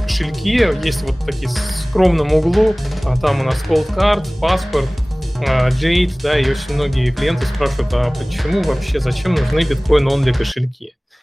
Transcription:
0.10 sub bass G#1, acid bass G#2, kick, closed hi-hat, tambourine
0.23 acid bass D#3, snare, closed hi-hat
0.34 acid bass G#2, open hi-hat, tambourine
0.47 sub bass G#1, acid bass G#3
0.59 acid bass A2, kick, snare, clap, closed hi-hat, tambourine
0.72 acid bass G#3, closed hi-hat
0.83 sub bass G#1, acid bass B2, finger snap, open hi-hat, tambourine
0.96 acid bass G#3, snare
1.07 sub bass F#1, acid bass G#1, kick, closed hi-hat, tambourine
1.21 acid bass D#3, closed hi-hat
1.32 sub bass G#1, acid bass G#2, open hi-hat, tambourine
1.45 acid bass B2, closed hi-hat
1.56 acid bass G#3, kick, snare, clap, closed hi-hat, tambourine
1.69 sub bass G#1, acid bass D#3, finger snap, snare, closed hi-hat
1.80 acid bass B2, open hi-hat, tambourine
1.94 acid bass G#3
2.05 acid bass G#1, sub bass G#1, kick, closed hi-hat, open hi-hat
2.18 acid bass C#3, closed hi-hat
2.29 acid bass G#2, kick, open hi-hat, tambourine
2.42 sub bass G#1, acid bass B2, snare, closed hi-hat
2.54 acid bass G#3, kick, snare, clap, closed hi-hat, tambourine
2.67 acid bass D#3, snare, closed hi-hat
2.78 sub bass G#1, acid bass C#3, open hi-hat, tambourine
2.85 snare, tambourine
2.91 acid bass G#3, snare, closed hi-hat, tambourine
2.97 snare, tambourine
3.02 sub bass D#1, acid bass B2, kick, closed hi-hat, tambourine
3.16 acid bass C#3, closed hi-hat
3.27 sub bass G#2, acid bass A2, snare, clap, open hi-hat, tambourine
3.40 acid bass D#3, closed hi-hat
3.51 acid bass G#2, kick, snare, clap, closed hi-hat, tambourine
3.64 sub bass G#2, acid bass G#2, finger snap, closed hi-hat
3.76 acid bass G#2, open hi-hat, tambourine
3.89 acid bass G#3, kick, snare, closed hi-hat
4.00 sub bass G#1, acid bass G#2, kick, closed hi-hat, tambourine
4.13 acid bass D#3, snare, closed hi-hat
4.24 acid bass G#2, open hi-hat, tambourine
4.38 sub bass G#1, acid bass G#3
4.49 acid bass A2, kick, snare, clap, closed hi-hat, tambourine
4.62 acid bass G#3, closed hi-hat
4.73 sub bass G#1, acid bass B2, finger snap, open hi-hat, tambourine
4.86 acid bass G#3, snare
4.98 sub bass F#1, acid bass G#1, kick, closed hi-hat, tambourine
5.11 acid bass D#3, closed hi-hat
5.22 sub bass G#1, acid bass G#2, open hi-hat, tambourine
5.35 acid bass B2, closed hi-hat
5.47 acid bass G#3, kick, snare, clap, closed hi-hat, tambourine
5.60 sub bass G#1, acid bass D#3, finger snap, snare, closed hi-hat
5.71 acid bass B2, open hi-hat, tambourine
5.84 acid bass G#3
5.95 acid bass G#1, sub bass G#1, kick, closed hi-hat, open hi-hat
6.08 acid bass C#3, closed hi-hat
6.20 acid bass G#2, open hi-hat, tambourine
6.33 sub bass G#1, acid bass B2, snare, closed hi-hat
6.44 acid bass G#3, kick, snare, clap, closed hi-hat, tambourine
6.57 acid bass D#3, snare, closed hi-hat
6.68 sub bass G#1, acid bass C#3, open hi-hat, tambourine
6.82 acid bass G#3, closed hi-hat
6.93 sub bass F#1, acid bass B2, kick, closed hi-hat, tambourine
7.06 acid bass C#3, closed hi-hat
7.17 sub bass G#1, acid bass G#3, snare, clap, open hi-hat, tambourine
7.30 acid bass B2, closed hi-hat
7.41 acid bass G#3, kick, snare, clap, closed hi-hat, tambourine
7.55 sub bass G#1, acid bass D#3, finger snap, closed hi-hat
7.66 acid bass C#3, open hi-hat, tambourine
7.79 acid bass G#3, kick, snare, closed hi-hat
7.90 sub bass G#1, acid bass G#2, kick, closed hi-hat, tambourine
8.03 acid bass D#3, snare, closed hi-hat
8.15 acid bass G#2, open hi-hat, tambourine
8.28 sub bass G#1, acid bass G#3
8.39 acid bass A2, kick, snare, clap, closed hi-hat, tambourine
8.52 acid bass G#3, closed hi-hat
8.63 sub bass G#1, acid bass B2, finger snap, open hi-hat, tambourine
8.77 acid bass G#3, snare
8.88 sub bass F#1, acid bass G#1, kick, closed hi-hat, tambourine
9.01 acid bass D#3, closed hi-hat
9.12 sub bass G#1, acid bass G#2, open hi-hat, tambourine
9.26 acid bass B2, closed hi-hat
9.37 acid bass G#3, kick, snare, clap, closed hi-hat, tambourine
9.50 sub bass G#1, acid bass D#3, finger snap, snare, closed hi-hat
9.61 acid bass B2, open hi-hat, tambourine
9.74 acid bass G#3
9.86 sub bass G#1, acid bass G#1, kick, closed hi-hat, open hi-hat
9.99 acid bass C#3, closed hi-hat
10.10 acid bass G#2, open hi-hat, tambourine
10.23 sub bass G#1, acid bass B2, snare, closed hi-hat
10.34 acid bass G#3, kick, snare, clap, closed hi-hat, tambourine
10.47 acid bass D#3, snare, closed hi-hat

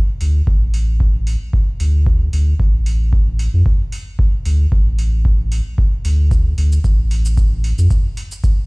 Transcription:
0.21 sub bass D2, open hi-hat
0.47 sub bass A1, kick
0.74 open hi-hat
1.00 kick
1.27 open hi-hat
1.53 kick
1.80 sub bass D2, open hi-hat
2.06 kick
2.33 sub bass D2, open hi-hat
2.60 sub bass A1, kick
2.86 open hi-hat
3.13 kick
3.39 open hi-hat
3.54 sub bass F2
3.66 kick
3.92 open hi-hat
4.19 kick
4.45 sub bass D2, open hi-hat
4.72 sub bass A1, kick
4.99 open hi-hat
5.25 kick
5.52 open hi-hat
5.78 kick
6.05 sub bass D2, open hi-hat
6.31 kick, cabasa
6.58 sub bass D2, open hi-hat
6.72 cabasa
6.84 sub bass A1, kick, cabasa
7.11 open hi-hat
7.25 cabasa
7.37 kick, cabasa
7.64 open hi-hat
7.78 sub bass F2, cabasa
7.91 kick, cabasa
8.17 open hi-hat
8.31 cabasa
8.44 kick, cabasa

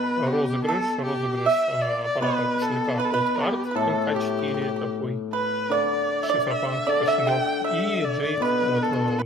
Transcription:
Already playing: hammered dulcimer B2, erhu B4, pipa B4
0.27 erhu G4
0.65 erhu A4, pipa A4
1.05 erhu G4
1.45 erhu E5, pipa E5
1.82 erhu D5
2.04 erhu D5
2.21 hammered dulcimer B2, pipa B4, erhu B4
2.62 erhu A4
2.98 erhu B4, pipa B4
3.04 erhu A4
3.11 erhu B4, pipa B4
3.35 erhu G4
3.66 erhu B4
3.71 hammered dulcimer A2, erhu A4, pipa B4
3.76 pipa A4
4.14 erhu G4, pipa G4
4.22 pipa G4
4.30 pipa G4
4.39 pipa G4
4.48 pipa G4
4.54 pipa G4
4.62 pipa G4
4.69 pipa G4
4.76 pipa G4
5.33 pipa B4, erhu B4
5.70 hammered dulcimer D3, pipa D5
5.74 erhu D5
6.23 pipa E5
6.30 pipa D5
6.51 erhu E5
6.69 erhu E5
6.87 hammered dulcimer D3, pipa D5, erhu D5
7.08 pipa E5, erhu E5
7.27 pipa G5, erhu G5
7.64 pipa E5, erhu E5
8.05 erhu D5
8.23 erhu D5
8.40 hammered dulcimer B2, pipa B4, erhu B4
8.83 erhu A4
9.19 erhu B4

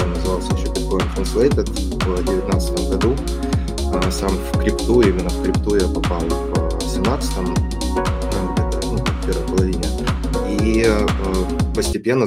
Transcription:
Already playing: analog synth pad B3 C#4 F#4 A#5, synth stab F#4 A#4 B4 C#5
0.00 kick, closed hi-hat
0.15 fm bass G#1, closed hi-hat
0.24 open hi-hat, low conga
0.50 fm bass G#1, synth stab F#4 A#4 B4 C#5, kick, closed hi-hat
0.66 closed hi-hat
0.75 fm bass G#1, open hi-hat
0.91 closed hi-hat
1.00 kick, clap, closed hi-hat
1.16 fm bass G#1, closed hi-hat
1.26 open hi-hat
1.41 closed hi-hat, high conga
1.51 kick, closed hi-hat
1.66 closed hi-hat, low conga
1.76 fm bass B1, open hi-hat
1.92 fm bass F#1, closed hi-hat
2.01 kick, clap, closed hi-hat
2.16 fm bass G#1, closed hi-hat, high conga
2.26 synth stab F#4 A#4 B4 C#5, open hi-hat, low conga
2.51 fm bass A#1, synth stab F4 G#4 C#5, analog synth pad F4 G#4, kick, closed hi-hat
2.67 closed hi-hat
2.77 fm bass A#1, open hi-hat
2.92 closed hi-hat, high conga
3.02 kick, clap, closed hi-hat
3.17 fm bass A#1, closed hi-hat
3.28 open hi-hat
3.43 closed hi-hat, high conga
3.53 kick, closed hi-hat
3.68 closed hi-hat, low conga
3.78 fm bass C#2, open hi-hat
3.92 fm bass G#1, synth stab F4 G#4 C#5, closed hi-hat
4.03 kick, clap, closed hi-hat
4.18 fm bass A#1, closed hi-hat
4.28 open hi-hat, low conga
4.53 fm bass A#1, analog synth pad D#4, synth stab F4 G#4 C#5, kick, closed hi-hat
4.69 closed hi-hat
4.79 fm bass A#1, open hi-hat
4.94 closed hi-hat
5.04 kick, clap, closed hi-hat
5.19 fm bass A#1, closed hi-hat
5.29 open hi-hat
5.44 closed hi-hat, high conga
5.54 kick, closed hi-hat
5.70 closed hi-hat, low conga
5.80 fm bass C#2, open hi-hat
5.95 fm bass G#1, closed hi-hat
6.04 kick, clap, closed hi-hat
6.20 fm bass A#1, closed hi-hat, high conga
6.30 synth stab F4 G#4 C#5, open hi-hat, low conga
6.55 fm bass G#1, analog synth pad B3 F#4 A#5, synth stab F#4 A#4 B4 C#5, kick, closed hi-hat
6.71 closed hi-hat
6.80 fm bass G#1, open hi-hat
6.96 closed hi-hat, high conga
7.05 kick, clap, closed hi-hat
7.21 fm bass G#1, closed hi-hat
7.31 open hi-hat
7.46 closed hi-hat, high conga
7.56 kick, closed hi-hat
7.71 closed hi-hat, low conga
7.81 fm bass B1, open hi-hat
7.96 fm bass F#1, synth stab F#4 A#4 B4 C#5, closed hi-hat
8.06 kick, clap, closed hi-hat
8.22 fm bass G#1, closed hi-hat
8.32 open hi-hat, low conga
8.57 fm bass G#1, synth stab F#4 A#4 B4 C#5, kick, closed hi-hat
8.72 closed hi-hat
8.82 fm bass G#1, open hi-hat
8.97 closed hi-hat
9.07 kick, clap, closed hi-hat
9.22 fm bass G#1, closed hi-hat
9.32 open hi-hat
9.48 closed hi-hat, high conga
9.58 kick, closed hi-hat
9.73 closed hi-hat, low conga
9.83 fm bass B1, open hi-hat
9.98 fm bass F#1, closed hi-hat
10.08 kick, clap, closed hi-hat
10.24 fm bass G#1, closed hi-hat, high conga
10.33 synth stab F#4 A#4 B4 C#5, open hi-hat, low conga
10.58 fm bass A#1, analog synth pad C#4 F4 G#4, synth stab F4 G#4 C#5, kick, closed hi-hat
10.74 closed hi-hat
10.84 fm bass A#1, open hi-hat
10.99 closed hi-hat, high conga
11.09 kick, clap, closed hi-hat
11.24 fm bass A#1, closed hi-hat
11.34 open hi-hat
11.49 closed hi-hat, high conga
11.59 kick, closed hi-hat
11.75 closed hi-hat, low conga
11.85 fm bass C#2, open hi-hat

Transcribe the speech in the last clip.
он назывался еще Bitcoin Translated в 2019 году. Сам в крипту, именно в крипту я попал в 2017 где-то, ну, там, в первой половине. И э, постепенно